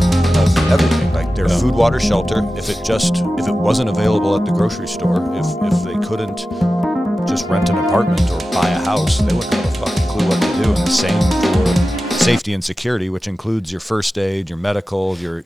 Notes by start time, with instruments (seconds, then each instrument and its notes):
Already playing: tonewheel organ G#3 C4 G#4
0.01 fingered electric bass F1, picked electric bass F3, tambourine, muted conga
0.11 fingered electric bass F1, picked electric bass C4, ride, tambourine
0.24 snare, tambourine, muted conga
0.34 picked electric bass D#3, snare, ride
0.46 fingered electric bass F2, kick, tambourine, high conga, low conga
0.55 fingered electric bass D#2, picked electric bass D#3, snare, clap, ride, tambourine, muted conga
0.68 fingered electric bass F2, picked electric bass F3, tambourine
0.78 fingered electric bass D#2, picked electric bass F3, snare, ride, muted conga
0.91 picked electric bass A#3, snare, ride, tambourine
1.01 fingered electric bass F1, picked electric bass F3, tonewheel organ G#3 C4 F4, impact, muted conga
1.13 high conga
1.24 muted conga
1.46 picked electric bass F3
1.58 picked electric bass C4, muted conga
1.69 high conga
1.80 picked electric bass D#3, muted conga
2.03 picked electric bass G#3
2.13 picked electric bass F3, muted conga, low conga
2.25 high conga
2.35 picked electric bass G#3, muted conga
2.69 muted conga
2.92 muted conga, high conga
3.03 picked electric bass F3
3.24 picked electric bass D#4, muted conga
3.37 picked electric bass C4
3.47 picked electric bass G#3, muted conga, high conga
3.59 picked electric bass F3
3.70 picked electric bass C4
3.82 muted conga
3.92 picked electric bass F3
4.04 muted conga, high conga, low conga
4.14 picked electric bass D#4
4.37 picked electric bass G#3, muted conga
4.49 picked electric bass F3
4.59 picked electric bass F3, tonewheel organ A#3, muted conga
4.72 high conga
4.94 muted conga
5.04 picked electric bass F3
5.16 picked electric bass C4, muted conga
5.26 high conga
5.38 picked electric bass D#3
5.49 muted conga
5.61 picked electric bass G#3
5.71 picked electric bass F3, muted conga, low conga
5.83 high conga
5.94 picked electric bass G#3
6.06 muted conga
6.28 muted conga
6.51 high conga
6.61 picked electric bass F3, muted conga, low conga
6.83 picked electric bass D#4, muted conga
6.95 picked electric bass C4
7.05 picked electric bass G#3, high conga
7.18 picked electric bass F3, muted conga
7.28 picked electric bass C4, swell
7.40 muted conga
7.51 picked electric bass F3
7.62 high conga, low conga
7.72 picked electric bass D#4, muted conga
7.94 picked electric bass G#3, muted conga
8.07 picked electric bass F3
8.17 picked electric bass F3, tonewheel organ G#3 C4 F4, kick, ride, tambourine, riser
8.30 tambourine
8.40 ride
8.52 snare, tambourine
8.62 picked electric bass F3, snare, ride
8.74 picked electric bass C4, tambourine
8.85 ride
8.96 picked electric bass D#3, tambourine
9.07 kick, ride, tambourine
9.19 picked electric bass G#3, kick, tambourine
9.29 picked electric bass F3, ride
9.41 ride, tambourine
9.51 picked electric bass G#3, snare, ride, tambourine
9.64 kick, tambourine
9.75 ride
9.86 snare, tambourine
9.96 kick, ride, tambourine
10.08 tambourine
10.19 picked electric bass F3, snare, ride
10.31 snare, tambourine
10.41 picked electric bass D#4, snare, ride, tambourine
10.53 picked electric bass C4, tambourine
10.64 picked electric bass G#3, kick, ride
10.76 picked electric bass F3, tambourine
10.86 picked electric bass C4, ride, tambourine
10.98 snare, tambourine
11.09 picked electric bass F3, snare, ride
11.21 kick, tambourine
11.31 picked electric bass D#4, ride, tambourine
11.43 snare, tambourine
11.53 picked electric bass G#3, kick, ride
11.65 picked electric bass F3, snare, tambourine
11.76 picked electric bass F3, kick, ride, tambourine
11.88 tambourine
11.99 ride
12.11 snare, tambourine
12.21 picked electric bass F3, snare, ride, tambourine
12.32 picked electric bass C4, tambourine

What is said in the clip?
of everything. Like their food water shelter if it just if it wasn't available at the grocery store if if they couldn't just rent an apartment or buy a house they wouldn't have a fucking clue what to do. And the same for safety and security which includes your first aid your medical your,